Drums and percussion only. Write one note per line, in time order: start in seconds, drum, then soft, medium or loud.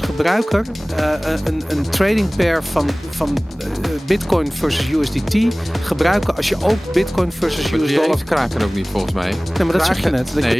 0.03 kick loud
0.03 snare loud
0.03 closed hi-hat medium
0.03 tambourine medium
0.03 shaker medium
0.18 snare soft
0.18 closed hi-hat medium
0.18 shaker soft
0.27 open hi-hat loud
0.27 tambourine medium
0.41 snare soft
0.41 closed hi-hat soft
0.41 shaker medium
0.51 kick loud
0.51 closed hi-hat medium
0.51 tambourine medium
0.51 shaker medium
0.65 closed hi-hat medium
0.65 shaker soft
0.75 open hi-hat loud
0.75 tambourine medium
0.89 snare soft
0.89 closed hi-hat soft
0.89 shaker medium
0.99 kick loud
0.99 snare loud
0.99 closed hi-hat medium
0.99 tambourine medium
0.99 shaker medium
1.13 closed hi-hat medium
1.13 shaker soft
1.23 open hi-hat loud
1.23 tambourine medium
1.37 snare soft
1.37 closed hi-hat soft
1.37 shaker medium
1.46 kick loud
1.46 closed hi-hat medium
1.46 tambourine medium
1.46 shaker medium
1.61 closed hi-hat medium
1.61 shaker soft
1.70 open hi-hat loud
1.70 tambourine medium
1.84 closed hi-hat soft
1.84 shaker medium
1.94 kick loud
1.94 snare loud
1.94 closed hi-hat medium
1.94 tambourine medium
1.94 shaker medium
2.08 closed hi-hat medium
2.08 shaker soft
2.18 open hi-hat loud
2.18 tambourine medium
2.32 snare medium
2.32 closed hi-hat soft
2.32 shaker medium
2.42 kick loud
2.42 closed hi-hat medium
2.42 tambourine medium
2.42 shaker medium
2.56 snare soft
2.56 closed hi-hat medium
2.56 shaker soft
2.66 open hi-hat medium
2.66 open hi-hat loud
2.80 snare soft
2.80 closed hi-hat soft
2.80 shaker medium
2.89 kick loud
2.89 snare loud
2.89 closed hi-hat medium
2.89 tambourine medium
2.89 shaker medium
3.03 closed hi-hat medium
3.03 shaker soft
3.13 open hi-hat loud
3.13 tambourine medium
3.27 snare soft
3.27 closed hi-hat soft
3.27 shaker medium
3.37 kick loud
3.37 closed hi-hat medium
3.37 tambourine medium
3.37 shaker medium
3.51 closed hi-hat medium
3.51 shaker soft
3.61 open hi-hat loud
3.61 tambourine medium
3.75 closed hi-hat soft
3.75 shaker medium
3.84 kick loud
3.84 snare loud
3.84 closed hi-hat medium
3.84 tambourine medium
3.84 shaker medium
3.99 snare soft
3.99 closed hi-hat soft
3.99 shaker soft
4.08 open hi-hat loud
4.08 tambourine medium
4.22 snare soft
4.22 closed hi-hat soft
4.22 shaker medium
4.32 kick loud
4.32 closed hi-hat medium
4.32 tambourine medium
4.32 shaker medium
4.46 closed hi-hat medium
4.46 shaker soft
4.56 open hi-hat loud
4.56 tambourine medium
4.70 snare soft
4.70 closed hi-hat soft
4.70 shaker medium
4.80 kick loud
4.80 snare loud
4.80 closed hi-hat medium
4.80 tambourine medium
4.80 shaker medium
4.94 closed hi-hat soft
4.94 shaker soft
5.04 open hi-hat loud
5.04 tambourine medium
5.18 snare soft
5.18 closed hi-hat soft
5.18 shaker medium
5.27 kick loud
5.27 closed hi-hat medium
5.27 tambourine medium
5.27 shaker medium
5.41 closed hi-hat medium
5.41 shaker soft
5.51 open hi-hat loud
5.51 tambourine medium
5.65 closed hi-hat soft
5.65 shaker medium
5.75 kick loud
5.75 snare loud
5.75 closed hi-hat medium
5.75 tambourine medium
5.75 shaker medium
5.89 closed hi-hat soft
5.89 shaker soft
5.99 open hi-hat loud
5.99 tambourine medium
6.13 snare medium
6.13 closed hi-hat soft
6.13 shaker medium
6.23 kick loud
6.23 closed hi-hat medium
6.23 tambourine medium
6.23 shaker medium
6.37 snare soft
6.37 closed hi-hat medium
6.37 shaker soft
6.46 open hi-hat medium
6.46 open hi-hat loud
6.60 snare soft
6.60 closed hi-hat soft
6.60 shaker medium
6.70 kick loud
6.70 snare loud
6.70 closed hi-hat medium
6.70 tambourine medium
6.70 shaker medium
6.84 closed hi-hat medium
6.84 shaker soft
6.94 open hi-hat loud
6.94 tambourine medium
7.08 snare soft
7.08 closed hi-hat soft
7.08 shaker medium
7.18 kick loud
7.18 closed hi-hat medium
7.18 shaker medium
7.32 closed hi-hat medium
7.32 shaker soft
7.42 open hi-hat loud
7.42 tambourine medium
7.56 closed hi-hat soft
7.56 shaker medium
7.65 kick loud
7.65 snare loud
7.65 closed hi-hat medium
7.65 tambourine medium
7.65 shaker medium
7.79 snare soft
7.79 closed hi-hat medium
7.79 shaker soft
7.89 open hi-hat loud
7.89 tambourine medium
8.03 snare soft
8.03 closed hi-hat soft
8.03 shaker medium
8.13 kick loud
8.13 closed hi-hat medium
8.13 tambourine medium
8.13 shaker medium
8.27 closed hi-hat medium
8.27 shaker soft
8.37 open hi-hat loud
8.37 tambourine medium
8.51 snare soft
8.51 closed hi-hat soft
8.51 shaker medium
8.61 kick loud
8.61 snare loud
8.61 closed hi-hat medium
8.61 tambourine medium
8.61 shaker medium
8.75 closed hi-hat medium
8.75 shaker soft
8.85 open hi-hat loud
8.85 tambourine medium
8.99 snare soft
8.99 closed hi-hat soft
8.99 shaker medium
9.08 kick loud
9.08 closed hi-hat medium
9.08 tambourine medium
9.08 shaker medium
9.22 closed hi-hat medium
9.22 shaker soft
9.32 snare loud
9.32 open hi-hat loud
9.32 tambourine medium
9.46 closed hi-hat soft
9.46 shaker medium
9.56 kick loud
9.56 snare loud
9.56 closed hi-hat medium
9.56 tambourine medium
9.56 shaker medium
9.70 closed hi-hat medium
9.70 shaker soft
9.80 open hi-hat loud
9.80 tambourine medium
9.94 snare medium
9.94 closed hi-hat soft
9.94 shaker medium
10.04 kick loud
10.04 closed hi-hat medium
10.04 tambourine medium
10.04 shaker medium
10.18 snare soft
10.18 closed hi-hat medium
10.18 shaker soft
10.27 open hi-hat medium
10.27 open hi-hat loud
10.41 snare soft
10.41 closed hi-hat soft
10.41 shaker medium